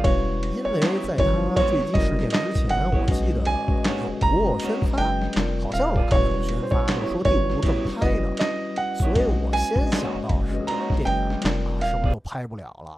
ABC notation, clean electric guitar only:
X:1
M:4/4
L:1/16
Q:"Swing 16ths" 1/4=79
K:Elyd
V:1 name="Clean electric guitar"
z4 [B,E=Gc] z3 [B,EGc] z6 [B,EGc] | z4 [A,DFc] z3 [A,DFc] z6 [=C=F_A=d] | z4 [B,E=Gc] z3 [B,EGc] z6 [B,EGc] | z4 [A,DFc] z3 [A,DFc] z6 [=C=F_A=d] |]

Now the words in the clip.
因为在他坠机事件之前，我记得有过宣发，好像是我看到有宣发，就是说第五部正拍呢。所以我先想到是电影啊，是不是就拍不了了？